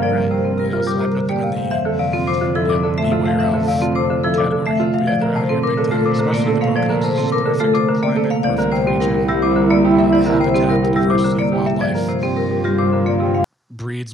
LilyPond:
<<
  \new Staff \with { instrumentName = "Celesta" } { \time 3/4 \key f \major \tempo 4 = 107 r4 r16 f'''16 d'''16 r8. f''16 r16 | r8 f''16 r16 d'''16 r16 e'''16 d'''16 r8. e''16 | r8 f''16 r16 d'''16 r16 e'''16 d'''16 r8. e''16 | r8 a''16 r16 d'''16 r16 f'''16 d'''16 r8. f''16 |
r8 a''16 r16 d'''16 r16 f'''16 d'''16 r8. f''16 | r8 g''16 r8. e'''16 d'''16 r8. e''16 | r8 g''16 r8. e'''16 d'''16 r8. e''16 | r4. f'''16 d'''16 r8. f''16 | }
  \new Staff \with { instrumentName = "Vibraphone" } { \time 3/4 \key f \major d''16 r16 c''16 r16 bes'16 r16 g'16 c''16 r16 d''16 r16 f''16 | e''16 r16 d''16 r16 c''16 r16 a'16 d''16 r16 e''16 r16 f''16 | e''16 r16 d''16 r16 c''16 r16 a'16 d''16 r16 e''16 r16 f''16 | d''16 r16 c''16 r16 bes'16 r16 a'16 c''16 r16 d''16 r16 f''16 |
d''16 r16 c''16 r16 bes'16 r16 a'16 c''16 r16 d''16 r16 f''16 | d''16 r16 c''16 r16 bes'16 r16 g'16 c''16 r16 d''16 r16 e''16 | d''16 r16 c''16 r16 bes'16 r16 g'16 c''16 r16 d''16 r16 e''16 | d''16 r16 c''16 r16 bes'16 r16 g'16 c''16 r16 d''16 r16 f''16 | }
  \new Staff \with { instrumentName = "Alto flute" } { \time 3/4 \key f \major bes'2~ bes'8. r16 | a'2.~ | a'2~ a'8. r16 | a'2.~ |
a'2~ a'8. r16 | e'2.~ | e'2~ e'8. r16 | f'2. | }
  \new Staff \with { instrumentName = "Grand piano" } { \time 3/4 \key f \major bes'16 r16 g'16 r16 g'16 f'16 r16 bes'16 r16 g'16 r16 c''16 | c''16 a'16 r16 f'16 r16 f'16 e'16 r16 a'16 r16 f'16 r16 | c''16 a'16 r16 f'16 r16 f'16 e'16 r16 a'16 r16 f'16 r16 | c''16 bes'16 r16 a'16 r16 a'16 f'16 r16 bes'16 r16 a'16 r16 |
c''16 bes'16 r16 a'16 r16 a'16 f'16 r16 bes'16 r16 a'16 r16 | c''16 bes'16 r16 g'16 r16 g'16 e'16 r16 bes'16 r16 g'16 r16 | c''16 bes'16 r16 g'16 r16 g'16 e'16 r16 bes'16 r16 g'16 r16 | c''16 bes'16 r16 g'16 r16 g'16 f'16 r16 bes'16 r16 g'16 r16 | }
  \new Staff \with { instrumentName = "Marimba" } { \clef bass \time 3/4 \key f \major f16 r16 c16 c'16 c16 r16 g16 c16 d16 bes16 c16 bes16 | e16 d16 c16 c'16 c16 d16 f16 c16 d16 a16 c16 a16 | e16 d16 c16 c'16 c16 d16 f16 c16 d16 a16 c16 a16 | f16 d16 c16 c'16 c16 d16 a16 c16 d16 bes16 c16 bes16 |
f16 d16 c16 c'16 c16 d16 a16 c16 d16 bes16 c16 bes16 | e16 d16 c16 c'16 c16 r16 g16 c16 d16 bes16 c16 bes16 | e16 d16 c16 c'16 c16 r16 g16 c16 d16 bes16 c16 bes16 | f16 r16 c16 c'16 c16 r16 g16 c16 d16 bes16 c16 bes16 | }
  \new Staff \with { instrumentName = "Cello" } { \clef bass \time 3/4 \key f \major g,2. | f,2.~ | f,2. | bes,2.~ |
bes,2. | c,2.~ | c,2. | g,2. | }
>>